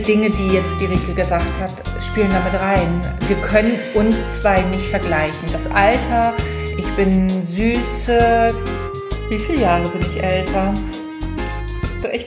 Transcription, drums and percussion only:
0.04 closed hi-hat loud
0.32 closed hi-hat soft
0.50 closed hi-hat medium
0.79 closed hi-hat soft
0.94 kick loud
0.94 snare loud
0.94 closed hi-hat medium
1.23 closed hi-hat medium
1.41 closed hi-hat medium
1.69 closed hi-hat medium
1.85 closed hi-hat medium
2.13 closed hi-hat soft
2.31 closed hi-hat medium
2.59 closed hi-hat medium
2.76 kick loud
2.76 snare loud
2.76 closed hi-hat loud
3.03 closed hi-hat medium
3.21 snare medium
3.21 closed hi-hat medium
3.49 closed hi-hat medium
3.66 crash medium
3.95 closed hi-hat soft
4.12 closed hi-hat medium
4.41 closed hi-hat soft
4.57 kick loud
4.57 cross-stick loud
4.57 closed hi-hat medium
4.86 closed hi-hat medium
5.03 closed hi-hat medium
5.31 closed hi-hat medium
5.47 closed hi-hat medium
5.76 closed hi-hat soft
5.94 closed hi-hat medium
6.22 closed hi-hat soft
6.39 kick loud
6.39 cross-stick loud
6.39 closed hi-hat medium
6.66 closed hi-hat soft
6.83 open hi-hat medium
7.12 closed hi-hat medium
7.29 closed hi-hat medium
7.58 closed hi-hat soft
7.75 closed hi-hat medium
8.04 closed hi-hat soft
8.20 kick loud
8.20 cross-stick loud
8.20 closed hi-hat medium
8.49 closed hi-hat medium
8.66 closed hi-hat medium
8.95 closed hi-hat medium
9.11 closed hi-hat medium
9.39 closed hi-hat soft
9.57 closed hi-hat medium
9.85 closed hi-hat medium
10.02 kick loud
10.02 cross-stick loud
10.02 closed hi-hat medium
10.29 closed hi-hat soft
10.47 closed hi-hat medium
10.76 closed hi-hat medium
10.93 closed hi-hat medium
11.21 closed hi-hat soft
11.38 closed hi-hat medium
11.68 closed hi-hat medium
11.83 kick loud
11.83 cross-stick loud
11.83 closed hi-hat medium

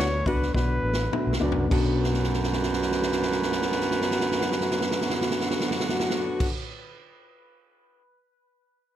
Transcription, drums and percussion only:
0.26 kick loud
0.26 ride medium
0.42 snare soft
0.54 kick medium
0.54 snare medium
0.93 snare medium
1.13 mid tom medium
1.33 snare medium
1.52 floor tom loud
1.71 kick loud
1.71 crash loud
2.04 snare medium
2.14 snare soft
2.24 snare soft
2.33 snare soft
2.43 snare medium
2.53 snare medium
2.63 snare medium
2.73 snare medium
2.82 snare medium
2.92 snare medium
3.02 snare medium
3.12 snare medium
3.22 snare medium
3.32 snare medium
3.42 snare medium
3.52 snare medium
3.62 snare medium
3.72 snare medium
3.81 snare medium
3.91 snare medium
4.01 snare medium
4.11 snare medium
4.20 snare medium
4.31 snare medium
4.41 snare medium
4.52 snare medium
4.61 snare medium
4.71 snare medium
4.81 snare medium
4.91 snare medium
5.01 snare medium
5.10 snare medium
5.21 snare medium
5.31 snare medium
5.40 snare medium
5.51 snare medium
5.61 snare medium
5.71 snare medium
5.80 snare medium
5.89 snare medium
6.00 snare loud
6.10 snare loud
6.40 kick loud
6.40 crash loud

